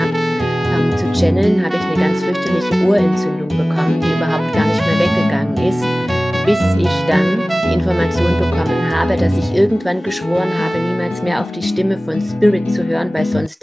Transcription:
Already playing: nylon-string guitar B2 E3, trumpet A4
0.02 nylon-string guitar B3 D4 G#4
0.12 trumpet A4
0.39 nylon-string guitar B2 E3 B3 D4 G#4, trumpet G#4
0.65 nylon-string guitar B2
0.76 nylon-string guitar B3 D4 G#4
0.91 nylon-string guitar G#2 B2
1.05 nylon-string guitar B3 D4 G#4
1.16 nylon-string guitar F#2
1.43 nylon-string guitar F#3 C#4 E4 A4
1.70 trumpet F#4
1.80 nylon-string guitar C#4 E4 A4
1.95 nylon-string guitar C#3 F#3, trumpet A4
2.08 nylon-string guitar C#4 E4 A4
2.21 trumpet A4
2.33 trumpet C#5
2.46 nylon-string guitar F#3 B3 D#4 A4
2.61 trumpet B4
2.71 nylon-string guitar F#3, trumpet A4
2.84 nylon-string guitar B3 D#4 A4
2.98 nylon-string guitar F#3, trumpet F#4
3.12 nylon-string guitar B3 D#4 A4
3.50 nylon-string guitar E3 B3 D4 G#4
3.76 trumpet F#4
3.87 nylon-string guitar B3 D4 G#4
4.02 nylon-string guitar B2 E3, trumpet G#4
4.15 nylon-string guitar B3 D4 G#4
4.27 trumpet G#4
4.39 trumpet B4
4.53 nylon-string guitar A2 G#3 C#4 E4, trumpet A4
4.78 nylon-string guitar E3, trumpet C#5
4.90 nylon-string guitar G#3 C#4 E4
5.05 nylon-string guitar A2 E3
5.19 nylon-string guitar G#3 C#4 E4
5.56 nylon-string guitar B2 E3 A3 D4
5.81 nylon-string guitar E3 A3 D4, trumpet B4
6.08 nylon-string guitar F#2 B2, trumpet C#5
6.32 nylon-string guitar E3 A3 D4, trumpet C#5
6.45 trumpet E5
6.59 nylon-string guitar F#2 E3 A3 C#4
6.73 nylon-string guitar E3 A3 C#4
6.84 nylon-string guitar C#3, trumpet B4
7.11 nylon-string guitar C#3 F#3, trumpet C#5
7.25 nylon-string guitar E3 A3 C#4
7.37 trumpet C#5
7.49 trumpet E5
7.63 nylon-string guitar E2 E3 B3 D4 G#4
7.89 trumpet A4
7.99 nylon-string guitar B3 D4 G#4
8.14 nylon-string guitar E2 B2, trumpet B4
8.28 nylon-string guitar B3 D4 G#4
8.41 trumpet B4
8.51 nylon-string guitar B3 D4 G#4, trumpet A4
8.66 nylon-string guitar B2 E3 B3 D4 G#4, trumpet G#4
8.90 nylon-string guitar E2
9.03 nylon-string guitar B3 D4 G#4
9.17 nylon-string guitar F#2 B2
9.31 nylon-string guitar B3 D4 G#4
9.42 nylon-string guitar G#2
9.69 nylon-string guitar A3 C#4 E4 G#4
10.06 nylon-string guitar C#4 E4 G#4
10.21 nylon-string guitar E3, trumpet A4
10.34 nylon-string guitar C#4 E4 G#4
10.58 nylon-string guitar A3 D#4 F#4
10.73 nylon-string guitar B2
11.10 nylon-string guitar A3 D#4 F#4
11.25 nylon-string guitar F#3
11.39 nylon-string guitar A3 D#4 F#4
11.62 nylon-string guitar G#3 D4 E4
11.76 nylon-string guitar B2
12.13 nylon-string guitar G#3 D4 E4
12.28 nylon-string guitar B2
12.42 nylon-string guitar G#3 D4 E4
12.65 nylon-string guitar G#3 B3 E4
12.80 nylon-string guitar C#3
13.17 nylon-string guitar G#3 B3 E4
13.32 nylon-string guitar G#2

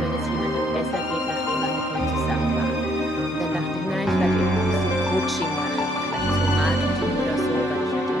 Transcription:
Already playing: double bass section D#2, cello section D#2, grand piano D#2, viola section C4 D#4, violin section C5 C6
0.00 grand piano D#3, violin section C4
0.17 violin section D#4, grand piano D#4
0.36 violin section G4, grand piano G4
0.55 violin section D#4, grand piano C5
0.74 violin section C4, grand piano D#5
0.93 violin section G3 F6, grand piano G5
1.10 violin section C4, grand piano C6
1.28 violin section D#4, grand piano G5
1.47 violin section G4, grand piano C6
1.63 violin section D#4, grand piano G5
1.78 grand piano C6
1.85 violin section C4
1.95 violin section G3 D#6, grand piano G5
1.99 double bass section D#2, cello section D#2
2.15 violin section C4, grand piano C6
2.30 violin section D#4, grand piano G5
2.50 violin section G4, grand piano D#5
2.63 grand piano C5
2.68 violin section D#4
2.83 violin section C4, grand piano G4
2.99 violin section G3, grand piano D#4
3.17 grand piano D#3, violin section C4
3.34 grand piano D#4, violin section D#4
3.52 grand piano D#3
3.57 violin section G4
3.69 grand piano D#4
3.74 violin section D#4
3.88 grand piano D#3, violin section C4
4.06 double bass section F#1, cello section F#2, grand piano F#2, viola section C4 D4, violin section C4 D6
4.10 violin section D5
4.23 grand piano F#3, violin section D4
4.39 grand piano C4, violin section F#4
4.56 grand piano A4
4.60 violin section A4
4.74 violin section F#4, grand piano D5
4.91 violin section D4, grand piano C5
5.07 grand piano A5
5.11 violin section C4
5.23 grand piano D6
5.28 violin section D4
5.42 grand piano A5
5.47 violin section F#4
5.58 grand piano D6
5.66 violin section A4
5.78 violin section F#4, grand piano A5
5.96 violin section D4, grand piano D6
6.12 double bass section F#1, cello section F#2, grand piano A5, violin section F#6
6.17 violin section C4
6.29 violin section D4, grand piano D6
6.48 violin section F#4, grand piano A5
6.65 violin section A4, grand piano C5
6.83 violin section F#4, grand piano D5
7.02 violin section D4, grand piano A4
7.18 grand piano C4, violin section C4
7.37 grand piano F#3, violin section D4
7.54 grand piano C4, violin section F#4
7.74 grand piano F#3, violin section A4
7.92 grand piano C4, violin section F#4
8.09 grand piano F#3, violin section D4

